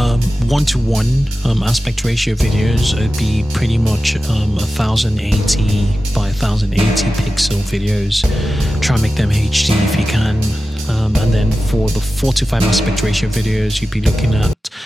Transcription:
0.00 2.36 G1 medium
0.21 closed hi-hat medium
0.58 closed hi-hat soft
0.95 closed hi-hat medium
1.31 closed hi-hat medium
1.67 closed hi-hat medium
2.04 closed hi-hat soft
2.40 5.28 D2 medium
2.40 kick medium
2.40 closed hi-hat medium
2.77 kick medium
2.77 closed hi-hat medium
3.14 closed hi-hat medium
3.50 closed hi-hat soft
3.86 closed hi-hat medium
4.23 closed hi-hat soft
4.59 closed hi-hat medium
4.96 closed hi-hat soft
5.32 8.20 G1 medium
5.32 kick medium
5.32 closed hi-hat medium
5.68 kick medium
5.68 closed hi-hat soft
6.05 closed hi-hat medium
6.41 closed hi-hat soft
6.77 snare medium
6.77 closed hi-hat medium
7.14 closed hi-hat soft
7.50 closed hi-hat medium
7.87 closed hi-hat soft
8.23 11.11 D2 medium
8.23 kick medium
8.23 closed hi-hat medium
8.60 kick medium
8.60 closed hi-hat soft
8.97 closed hi-hat medium
9.33 closed hi-hat soft
9.69 snare medium
9.69 closed hi-hat medium
10.06 closed hi-hat soft
10.42 closed hi-hat medium
10.78 closed hi-hat soft
11.15 14.02 G1 medium
11.15 kick medium
11.15 closed hi-hat medium
11.51 kick medium
11.51 closed hi-hat soft
11.88 closed hi-hat medium
12.24 closed hi-hat soft
12.60 snare medium
12.60 closed hi-hat medium
12.96 closed hi-hat soft
13.33 closed hi-hat medium
13.70 closed hi-hat soft
14.06 14.53 D2 medium
14.06 kick medium
14.06 closed hi-hat medium
14.43 kick medium
14.43 closed hi-hat medium

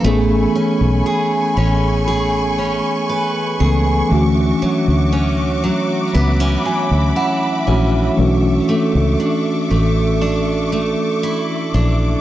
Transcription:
0.00 3.56 E3 medium
0.00 3.56 A3 medium
0.00 0.15 A4 medium
0.04 0.45 A1 loud
0.04 4.07 A3 medium
0.04 4.11 A3 medium
0.04 3.57 B3 medium
0.04 3.57 C#4 medium
0.04 3.58 G#4 medium
0.04 4.07 G#5 medium
0.04 4.07 B5 medium
0.04 6.10 C#6 medium
0.55 1.56 C#4 medium
0.81 1.01 B1 medium
1.06 2.06 G#4 medium
1.57 2.80 A1 medium
1.57 2.58 C#4 medium
2.08 3.59 G#4 medium
2.58 5.12 C#4 medium
3.09 4.21 B4 medium
3.60 4.01 C#2 medium
3.60 4.09 E3 medium
3.60 4.09 A3 soft
3.60 4.11 B3 soft
3.60 4.10 C#4 soft
3.60 4.21 G#4 medium
3.60 4.12 A4 medium
4.10 4.52 D2 loud
4.10 7.62 E3 medium
4.10 7.63 A3 medium
4.10 7.63 C#4 medium
4.10 7.64 D4 medium
4.10 8.14 F#4 medium
4.10 7.64 F#4 medium
4.10 12.21 E5 medium
4.10 8.14 D6 medium
4.62 5.63 F#3 medium
4.62 muted fingered electric bass stroke soft
4.88 5.69 D2 medium
5.13 6.14 C#4 medium
5.64 6.65 F#3 medium
6.14 6.56 C#2 medium
6.14 6.40 B3 medium
6.14 8.16 B5 medium
6.40 7.66 C#4 medium
6.65 8.68 F#3 medium
6.65 7.13 G#5 medium
6.91 7.11 D2 medium
7.16 9.23 E4 medium
7.16 7.64 F#5 medium
7.67 8.08 A#1 medium
7.67 8.16 E3 medium
7.67 8.17 A3 soft
7.67 9.19 C#4 medium
7.67 8.17 C#4 soft
7.67 8.19 D4 soft
7.67 8.19 F#4 medium
7.67 8.15 E5 medium
8.17 8.59 B1 loud
8.17 12.20 E3 medium
8.17 12.21 A3 medium
8.17 12.21 C#4 medium
8.17 12.21 D4 medium
8.17 12.21 F#4 medium
8.17 12.21 A4 medium
8.17 12.21 C#6 medium
8.17 12.21 D6 medium
8.69 9.70 A3 medium
8.95 9.15 C#2 medium
9.20 10.21 D4 medium
9.71 10.94 A1 medium
9.71 10.72 A3 medium
10.21 11.74 D4 medium
10.72 12.21 A3 medium
11.23 12.21 E4 medium
11.74 12.15 A#1 medium
11.74 12.21 D4 medium

